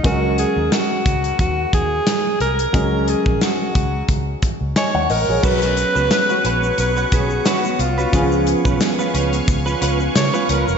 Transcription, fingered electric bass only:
X:1
M:4/4
L:1/16
Q:"Swing 16ths" 1/4=89
K:Dbmix
V:1 name="Fingered electric bass" clef=bass
D,,3 E,, z2 D,,2 E,,2 E,,2 z2 =C,,2 | D,,3 B,,, z2 D,,2 D,,2 z D,, z E,, =A,,, B,,, | =B,,,3 ^C,, z2 _B,,,2 =B,,,2 B,,,2 z2 =C,,2 | D,,3 C,, z2 D,,2 D,,2 D,,2 D, z D,, F,,, |]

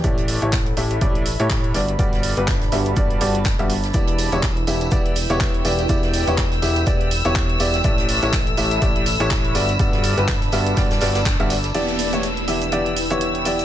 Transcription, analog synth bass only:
X:1
M:4/4
L:1/16
Q:"Swing 16ths" 1/4=123
K:Edor
V:1 name="Analog synth bass" clef=bass
A,,,3 A,,,3 A,,,2 A,,,3 A,,3 G,,,2 | G,,,3 G,,,3 G,,,2 G,,,2 G,,,3 G,,,3 | E,,,3 E,,,3 E,,,2 E,,,3 E,,,3 E,,,2 | E,,,3 E,,,3 E,,,2 E,,,3 E,,,3 E,,,2 |
A,,,3 A,,,3 A,,,2 A,,,3 A,,,3 G,,,2 | G,,,3 G,,,3 G,,,2 G,,,2 G,,,3 G,,,3 | E,,,16 |]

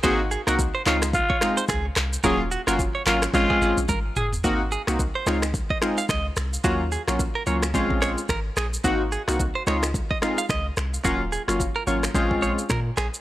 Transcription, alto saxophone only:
X:1
M:4/4
L:1/16
Q:"Swing 16ths" 1/4=109
K:Db
V:1 name="Alto saxophone"
A z2 G z2 F z F3 z4 z | A z2 G z2 F z F3 z3 A z | z16 | z16 |
z16 | z16 |]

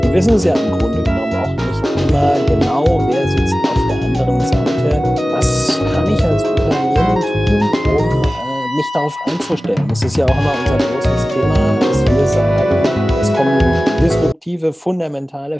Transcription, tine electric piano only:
X:1
M:4/4
L:1/16
Q:1/4=117
K:G#m
V:1 name="Tine electric piano"
[CEFGA]2 [CEFGA]2 [CEFGA]6- [CEFGA] z3 [CEFGA]2 | z [CEFGA] [CEFGA]4 z [CEFGA]4- [CEFGA] z [CEFGA]3 | z [CDFAB] [D,CFAB]4 z [CDFAB]4- [CDFAB] z [C=D^DFAc]3 | z [DEFG^B] [DEFGB]4 z [DEFGB]4- [DEFGB] z [DEFGd]3 |
z16 | z3 [B,DFAc]4- [B,DFAc] z [B,DFAc]3 [B,DFAc]2 [B,^B,FG=Be]2- | [B,^B,FG=Be]2 z [^B,FG=Be]2 [^B,FG=Be]3 z [^B,FG=Be]4 z [^B,FG=Be]2 |]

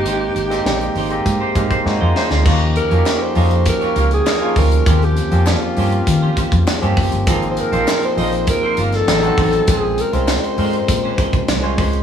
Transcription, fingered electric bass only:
X:1
M:4/4
L:1/16
Q:1/4=100
K:Ebmix
V:1 name="Fingered electric bass" clef=bass
A,,,2 A,,,2 B,,,2 A,,,2 A,, z A,, B,, A,, F,, z =D,, | E,,3 F,, z2 F,,3 z D,,2 z2 =D,,2 | E,,3 F,,2 z G,,2 E,2 z F,, z G,, _G,,, =G,,, | A,,,3 B,,, z2 B,,,3 z G,,,2 =A,,,2 A,,,2 |
B,,,3 C,,2 z A,,2 B,,2 z C, C,,2 D,,2 |]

